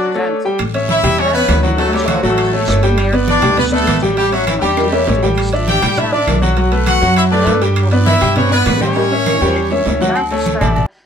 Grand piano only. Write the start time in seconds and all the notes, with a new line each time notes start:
0.15 A3 A4 C#5
0.45 G3 G4 G5
0.74 C#4 C#5 E5
1.03 G3 G4 G5
1.19 C#4 C#5 E5
1.34 C#4 C#5 E5
1.63 F#3 F#4 F#5
1.79 F#3 F#4 F#5
1.94 A3 A4 C#5
2.23 F#3 F#4 F#5
2.53 A3 A4 C#5
2.68 A3 A4 C#5
2.83 G3 G4 G5
3.13 B3 B4 D5
3.42 G3 G4 G5
3.57 B3 B4 D5
3.72 B3 B4 D5
4.02 G3 G4 G5
4.17 G3 G4 G5
4.32 C#4 C#5 E5
4.62 G3 G4 G5
4.92 C#4 C#5 E5
5.07 C#4 C#5 E5
5.23 G3 G4 G5
5.53 D4 D5 E5
5.82 G3 G4 G5
5.97 D4 D5 E5
6.12 D4 D5 E5
6.42 F#3 F#4 F#5
6.57 F#3 F#4 F#5
6.72 A3 A4 B4
7.02 F#3 F#4 F#5
7.32 A3 A4 B4
7.46 A3 A4 B4
7.62 G3 G4 G5
7.92 B3 B4 D5
8.21 G3 G4 G5
8.36 B3 B4 D5
8.51 B3 B4 D5
8.81 G3 G4 G5
8.96 G3 G4 G5
9.12 C#4 C#5 E5
9.41 G3 G4 G5
9.71 C#4 C#5 E5
9.87 C#4 C#5 E5
10.01 F#3 F#4 F#5
10.31 A3 A4 C#5
10.61 D4 D5 E5